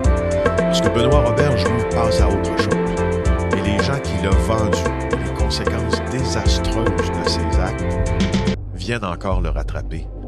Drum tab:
HH |x-x-x-x-x-x-x-x-|x-x-x-x-x-x-x-x-|x-x-x-x-x-x-x-x-|x-x-x-x-x-x-x-x-|
SH |xxxxxxxxxxxxxxxx|xxxxxxxxxxxxxxxx|xxxxxxxxxxxxxxxx|xxxxxxxxxxxxxxxx|
SD |---rr-r---r-r---|---rr-----r-r---|---rr-r---r-r---|---rr-r------ooo|
BD |o-------o-------|o-------o-------|o-------o-------|o-------o-------|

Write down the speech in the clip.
Parce que Benoît Robert, lui, passe à autre chose mais les gens qui l'ont vendu et les conséquences désastreuses de ses actes viennent encore le rattraper